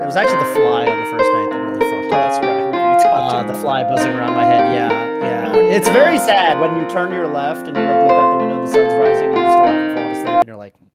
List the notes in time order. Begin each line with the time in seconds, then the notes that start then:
Already playing: F2 F3 D4
0.23 C5
0.27 C3 D#3 D#4 G4
0.55 A4
0.87 D#3 A#4
1.19 C5
1.51 C3
1.81 A#4
2.12 C#3 G#4
2.42 G4
2.73 F3 F4
3.04 G#4
3.37 G#2
3.69 F4
3.97 C3 D#3 C4 D#4
4.28 F4
4.59 D#3 G4
4.90 A#4
5.21 G2
5.54 A4
5.84 A#2 F3 C4 D4 A#4
6.16 D4
6.46 F3 D4
6.80 C4
7.10 F2
7.44 D4
7.75 F2 A3 C4 F4 A4
8.09 C5
8.39 A3
8.71 A#2 A4
9.02 C3 G4
9.33 D3 F4
9.63 D#3 C4 D#4
9.97 G4
10.25 C4 F4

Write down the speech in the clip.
It was actually the fly on the first night that really fucked. Oh, me. that's right. I remember you talked uh, about the fly buzzing around my head. Yeah, yeah. Oh, it's very sad when you turn your left and you like look out the window and the sun's rising and you still haven't fallen asleep and you're like,